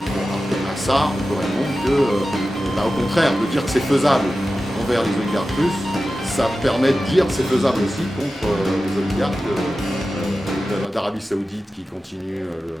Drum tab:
CC |x---------------|----------------|x---------------|----------------|
RD |----------------|----------------|----------------|----------------|
HH |--o-o-o-o-o-o-o-|o-o-o-o-o-o-o-o-|--o-o-o-o-o-o-o-|o-o-o-o-o-o-----|
SD |----o-------o---|----o-------o---|----o-------o---|----o-------o---|
T1 |----------------|----------------|----------------|-------------o--|
T2 |----------------|----------------|----------------|--------------o-|
FT |----------------|----------------|----------------|---------------o|
BD |o------oo-o-----|o------oo-o-----|o------oo-o-----|o------oo-o-----|

CC |x---------------|------x---------|
RD |--x-x-x-x-x-x-x-|x-x-x-----x-x-x-|
HH |----------------|----------------|
SD |----o-------o---|----o-------o---|
T1 |----------------|----------------|
T2 |----------------|----------------|
FT |----------------|----------------|
BD |o---------o-----|o-o---o-o-------|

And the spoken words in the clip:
Bon, à, ça, on peut répondre que, euh, euh, bah, au contraire, de dire que c'est faisable envers les oligarques russes, ça permet de dire que c'est faisable aussi contre euh, les oligarques d'Arabie Saoudite qui continuent